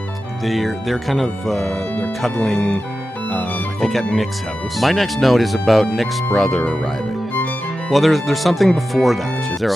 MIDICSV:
0, 0, Header, 1, 4, 480
1, 0, Start_track
1, 0, Tempo, 648649
1, 1131, Time_signature, 3, 2, 24, 8
1, 2096, Tempo, 638298
1, 7166, End_track
2, 0, Start_track
2, 0, Title_t, "Violin"
2, 0, Program_c, 0, 40
2, 56, Note_on_c, 0, 81, 61
2, 176, Note_off_c, 0, 81, 0
2, 182, Note_on_c, 0, 79, 62
2, 653, Note_on_c, 0, 78, 71
2, 664, Note_off_c, 0, 79, 0
2, 1127, Note_off_c, 0, 78, 0
2, 1132, Note_on_c, 0, 76, 75
2, 1614, Note_on_c, 0, 81, 77
2, 1625, Note_off_c, 0, 76, 0
2, 2089, Note_on_c, 0, 79, 65
2, 2100, Note_off_c, 0, 81, 0
2, 2339, Note_on_c, 0, 88, 77
2, 2350, Note_off_c, 0, 79, 0
2, 2574, Note_off_c, 0, 88, 0
2, 2579, Note_on_c, 0, 86, 83
2, 2703, Note_on_c, 0, 84, 73
2, 2715, Note_off_c, 0, 86, 0
2, 2807, Note_off_c, 0, 84, 0
2, 2811, Note_on_c, 0, 83, 73
2, 2942, Note_on_c, 0, 81, 67
2, 2954, Note_off_c, 0, 83, 0
2, 3059, Note_on_c, 0, 83, 74
2, 3070, Note_off_c, 0, 81, 0
2, 3114, Note_on_c, 0, 84, 59
2, 3126, Note_off_c, 0, 83, 0
2, 3171, Note_on_c, 0, 83, 81
2, 3182, Note_off_c, 0, 84, 0
2, 3541, Note_on_c, 0, 81, 82
2, 3553, Note_off_c, 0, 83, 0
2, 4019, Note_off_c, 0, 81, 0
2, 4024, Note_on_c, 0, 79, 89
2, 4499, Note_on_c, 0, 84, 85
2, 4510, Note_off_c, 0, 79, 0
2, 4977, Note_on_c, 0, 83, 69
2, 4989, Note_off_c, 0, 84, 0
2, 5219, Note_off_c, 0, 83, 0
2, 5462, Note_on_c, 0, 84, 95
2, 5574, Note_off_c, 0, 84, 0
2, 5580, Note_on_c, 0, 86, 84
2, 5689, Note_off_c, 0, 86, 0
2, 5693, Note_on_c, 0, 84, 78
2, 5743, Note_off_c, 0, 84, 0
2, 5816, Note_on_c, 0, 83, 77
2, 5936, Note_on_c, 0, 81, 88
2, 5947, Note_off_c, 0, 83, 0
2, 6415, Note_on_c, 0, 79, 73
2, 6426, Note_off_c, 0, 81, 0
2, 6890, Note_off_c, 0, 79, 0
2, 6894, Note_on_c, 0, 81, 92
2, 7166, Note_off_c, 0, 81, 0
2, 7166, End_track
3, 0, Start_track
3, 0, Title_t, "Lute"
3, 0, Program_c, 1, 24
3, 0, Note_on_c, 1, 43, 40
3, 0, Note_on_c, 1, 71, 34
3, 55, Note_on_c, 1, 76, 36
3, 127, Note_off_c, 1, 71, 0
3, 151, Note_off_c, 1, 43, 0
3, 178, Note_on_c, 1, 47, 38
3, 180, Note_on_c, 1, 74, 32
3, 247, Note_off_c, 1, 76, 0
3, 296, Note_off_c, 1, 74, 0
3, 297, Note_on_c, 1, 76, 37
3, 393, Note_off_c, 1, 47, 0
3, 419, Note_off_c, 1, 76, 0
3, 420, Note_on_c, 1, 42, 43
3, 422, Note_on_c, 1, 71, 37
3, 539, Note_on_c, 1, 64, 38
3, 609, Note_off_c, 1, 71, 0
3, 633, Note_off_c, 1, 42, 0
3, 653, Note_on_c, 1, 39, 40
3, 656, Note_off_c, 1, 64, 0
3, 776, Note_on_c, 1, 71, 36
3, 868, Note_off_c, 1, 39, 0
3, 896, Note_on_c, 1, 42, 44
3, 900, Note_on_c, 1, 69, 38
3, 965, Note_off_c, 1, 71, 0
3, 1019, Note_on_c, 1, 71, 37
3, 1086, Note_off_c, 1, 69, 0
3, 1110, Note_off_c, 1, 42, 0
3, 1135, Note_off_c, 1, 71, 0
3, 1137, Note_on_c, 1, 40, 44
3, 1259, Note_on_c, 1, 71, 39
3, 1353, Note_off_c, 1, 40, 0
3, 1378, Note_on_c, 1, 45, 42
3, 1382, Note_on_c, 1, 67, 37
3, 1451, Note_off_c, 1, 71, 0
3, 1498, Note_on_c, 1, 71, 39
3, 1573, Note_off_c, 1, 67, 0
3, 1596, Note_off_c, 1, 45, 0
3, 1621, Note_on_c, 1, 48, 43
3, 1625, Note_on_c, 1, 69, 33
3, 1691, Note_off_c, 1, 71, 0
3, 1736, Note_on_c, 1, 71, 39
3, 1741, Note_off_c, 1, 69, 0
3, 1836, Note_off_c, 1, 48, 0
3, 1857, Note_on_c, 1, 52, 43
3, 1858, Note_on_c, 1, 67, 40
3, 1929, Note_off_c, 1, 71, 0
3, 1976, Note_on_c, 1, 59, 42
3, 2048, Note_off_c, 1, 67, 0
3, 2071, Note_off_c, 1, 52, 0
3, 2095, Note_off_c, 1, 59, 0
3, 2099, Note_on_c, 1, 48, 46
3, 2102, Note_on_c, 1, 71, 38
3, 2222, Note_on_c, 1, 59, 39
3, 2290, Note_off_c, 1, 71, 0
3, 2314, Note_off_c, 1, 48, 0
3, 2336, Note_on_c, 1, 45, 45
3, 2339, Note_off_c, 1, 59, 0
3, 2339, Note_on_c, 1, 71, 40
3, 2456, Note_on_c, 1, 59, 38
3, 2530, Note_off_c, 1, 71, 0
3, 2553, Note_off_c, 1, 45, 0
3, 2577, Note_off_c, 1, 59, 0
3, 2577, Note_on_c, 1, 43, 48
3, 2698, Note_on_c, 1, 74, 39
3, 2794, Note_off_c, 1, 43, 0
3, 2823, Note_on_c, 1, 45, 45
3, 2826, Note_on_c, 1, 71, 39
3, 2891, Note_off_c, 1, 74, 0
3, 2940, Note_on_c, 1, 74, 43
3, 3014, Note_off_c, 1, 71, 0
3, 3038, Note_off_c, 1, 45, 0
3, 3058, Note_on_c, 1, 43, 45
3, 3060, Note_on_c, 1, 72, 34
3, 3132, Note_off_c, 1, 74, 0
3, 3179, Note_off_c, 1, 72, 0
3, 3181, Note_on_c, 1, 74, 39
3, 3275, Note_off_c, 1, 43, 0
3, 3301, Note_off_c, 1, 74, 0
3, 3302, Note_on_c, 1, 40, 49
3, 3304, Note_on_c, 1, 71, 42
3, 3421, Note_on_c, 1, 62, 42
3, 3493, Note_off_c, 1, 71, 0
3, 3517, Note_off_c, 1, 40, 0
3, 3536, Note_on_c, 1, 42, 47
3, 3540, Note_off_c, 1, 62, 0
3, 3660, Note_on_c, 1, 74, 42
3, 3752, Note_off_c, 1, 42, 0
3, 3780, Note_on_c, 1, 38, 50
3, 3780, Note_on_c, 1, 62, 41
3, 3850, Note_off_c, 1, 74, 0
3, 3895, Note_on_c, 1, 74, 43
3, 3970, Note_off_c, 1, 62, 0
3, 3995, Note_off_c, 1, 38, 0
3, 4015, Note_on_c, 1, 43, 52
3, 4016, Note_off_c, 1, 74, 0
3, 4139, Note_on_c, 1, 79, 44
3, 4235, Note_off_c, 1, 43, 0
3, 4261, Note_on_c, 1, 45, 46
3, 4265, Note_on_c, 1, 74, 41
3, 4334, Note_off_c, 1, 79, 0
3, 4386, Note_on_c, 1, 79, 45
3, 4457, Note_off_c, 1, 74, 0
3, 4480, Note_off_c, 1, 45, 0
3, 4506, Note_off_c, 1, 79, 0
3, 4509, Note_on_c, 1, 47, 46
3, 4509, Note_on_c, 1, 78, 35
3, 4622, Note_off_c, 1, 78, 0
3, 4625, Note_on_c, 1, 79, 44
3, 4722, Note_off_c, 1, 47, 0
3, 4744, Note_on_c, 1, 48, 52
3, 4747, Note_on_c, 1, 71, 49
3, 4815, Note_off_c, 1, 79, 0
3, 4861, Note_on_c, 1, 74, 42
3, 4935, Note_off_c, 1, 71, 0
3, 4959, Note_off_c, 1, 48, 0
3, 4980, Note_on_c, 1, 47, 50
3, 4983, Note_on_c, 1, 71, 43
3, 5053, Note_off_c, 1, 74, 0
3, 5101, Note_on_c, 1, 67, 43
3, 5173, Note_off_c, 1, 71, 0
3, 5197, Note_off_c, 1, 47, 0
3, 5218, Note_on_c, 1, 45, 53
3, 5222, Note_on_c, 1, 71, 46
3, 5294, Note_off_c, 1, 67, 0
3, 5342, Note_on_c, 1, 67, 40
3, 5413, Note_off_c, 1, 71, 0
3, 5437, Note_off_c, 1, 45, 0
3, 5459, Note_on_c, 1, 48, 53
3, 5462, Note_off_c, 1, 67, 0
3, 5586, Note_on_c, 1, 72, 45
3, 5677, Note_off_c, 1, 48, 0
3, 5704, Note_on_c, 1, 52, 52
3, 5706, Note_on_c, 1, 67, 42
3, 5776, Note_off_c, 1, 72, 0
3, 5825, Note_on_c, 1, 72, 46
3, 5895, Note_off_c, 1, 67, 0
3, 5918, Note_off_c, 1, 52, 0
3, 5942, Note_off_c, 1, 72, 0
3, 5943, Note_on_c, 1, 55, 50
3, 5945, Note_on_c, 1, 71, 36
3, 6060, Note_off_c, 1, 71, 0
3, 6063, Note_on_c, 1, 72, 44
3, 6157, Note_off_c, 1, 55, 0
3, 6182, Note_on_c, 1, 50, 50
3, 6184, Note_on_c, 1, 76, 45
3, 6252, Note_off_c, 1, 72, 0
3, 6307, Note_on_c, 1, 67, 46
3, 6371, Note_off_c, 1, 76, 0
3, 6396, Note_off_c, 1, 50, 0
3, 6422, Note_off_c, 1, 67, 0
3, 6426, Note_on_c, 1, 47, 49
3, 6544, Note_on_c, 1, 74, 45
3, 6637, Note_off_c, 1, 47, 0
3, 6658, Note_on_c, 1, 59, 49
3, 6662, Note_on_c, 1, 67, 45
3, 6731, Note_off_c, 1, 74, 0
3, 6774, Note_on_c, 1, 74, 45
3, 6849, Note_off_c, 1, 67, 0
3, 6873, Note_off_c, 1, 59, 0
3, 6895, Note_off_c, 1, 74, 0
3, 6897, Note_on_c, 1, 48, 53
3, 7019, Note_on_c, 1, 69, 45
3, 7112, Note_off_c, 1, 48, 0
3, 7135, Note_on_c, 1, 47, 48
3, 7138, Note_on_c, 1, 64, 40
3, 7166, Note_off_c, 1, 47, 0
3, 7166, Note_off_c, 1, 64, 0
3, 7166, Note_off_c, 1, 69, 0
3, 7166, End_track
4, 0, Start_track
4, 0, Title_t, "Cello"
4, 0, Program_c, 2, 42
4, 0, Note_on_c, 2, 43, 50
4, 168, Note_off_c, 2, 43, 0
4, 172, Note_on_c, 2, 47, 52
4, 405, Note_off_c, 2, 47, 0
4, 409, Note_on_c, 2, 42, 45
4, 646, Note_off_c, 2, 42, 0
4, 651, Note_on_c, 2, 39, 50
4, 884, Note_off_c, 2, 39, 0
4, 889, Note_on_c, 2, 42, 50
4, 1125, Note_off_c, 2, 42, 0
4, 1128, Note_on_c, 2, 40, 57
4, 1367, Note_off_c, 2, 40, 0
4, 1371, Note_on_c, 2, 45, 54
4, 1611, Note_off_c, 2, 45, 0
4, 1616, Note_on_c, 2, 48, 57
4, 1861, Note_on_c, 2, 52, 51
4, 1873, Note_off_c, 2, 48, 0
4, 2091, Note_off_c, 2, 52, 0
4, 2096, Note_on_c, 2, 48, 55
4, 2332, Note_off_c, 2, 48, 0
4, 2336, Note_on_c, 2, 45, 55
4, 2570, Note_off_c, 2, 45, 0
4, 2575, Note_on_c, 2, 43, 58
4, 2812, Note_off_c, 2, 43, 0
4, 2816, Note_on_c, 2, 45, 58
4, 3057, Note_on_c, 2, 43, 60
4, 3068, Note_off_c, 2, 45, 0
4, 3295, Note_on_c, 2, 40, 57
4, 3307, Note_off_c, 2, 43, 0
4, 3536, Note_on_c, 2, 42, 59
4, 3547, Note_off_c, 2, 40, 0
4, 3769, Note_off_c, 2, 42, 0
4, 3773, Note_on_c, 2, 38, 58
4, 4004, Note_off_c, 2, 38, 0
4, 4009, Note_on_c, 2, 43, 68
4, 4246, Note_off_c, 2, 43, 0
4, 4251, Note_on_c, 2, 45, 64
4, 4494, Note_off_c, 2, 45, 0
4, 4497, Note_on_c, 2, 47, 57
4, 4736, Note_on_c, 2, 48, 59
4, 4748, Note_off_c, 2, 47, 0
4, 4977, Note_on_c, 2, 47, 62
4, 4988, Note_off_c, 2, 48, 0
4, 5218, Note_on_c, 2, 45, 58
4, 5230, Note_off_c, 2, 47, 0
4, 5452, Note_off_c, 2, 45, 0
4, 5457, Note_on_c, 2, 48, 67
4, 5682, Note_off_c, 2, 48, 0
4, 5699, Note_on_c, 2, 52, 65
4, 5935, Note_off_c, 2, 52, 0
4, 5944, Note_on_c, 2, 55, 63
4, 6176, Note_off_c, 2, 55, 0
4, 6181, Note_on_c, 2, 50, 59
4, 6414, Note_off_c, 2, 50, 0
4, 6422, Note_on_c, 2, 47, 62
4, 6654, Note_off_c, 2, 47, 0
4, 6665, Note_on_c, 2, 59, 64
4, 6902, Note_on_c, 2, 48, 65
4, 6913, Note_off_c, 2, 59, 0
4, 7136, Note_off_c, 2, 48, 0
4, 7141, Note_on_c, 2, 47, 61
4, 7166, Note_off_c, 2, 47, 0
4, 7166, End_track
0, 0, End_of_file